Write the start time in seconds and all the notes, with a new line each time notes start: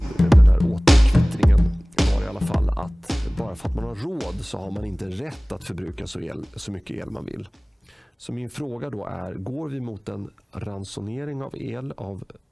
0.19 high conga
0.32 kick
0.60 high conga
0.87 kick, snare
1.15 high conga, low conga
1.43 kick
1.58 high conga
1.98 kick, snare, high conga
2.41 high conga
2.54 kick
2.83 high conga
3.10 kick, snare
3.37 high conga, low conga
3.65 kick
3.80 high conga
4.21 kick, snare, high conga
4.65 high conga
4.76 kick
5.04 high conga
5.32 kick, snare
5.60 high conga, low conga
5.87 kick
6.03 high conga
6.43 kick, snare, high conga
6.86 high conga
6.99 kick
7.28 high conga
7.54 kick, snare
7.82 high conga, low conga
7.98 low conga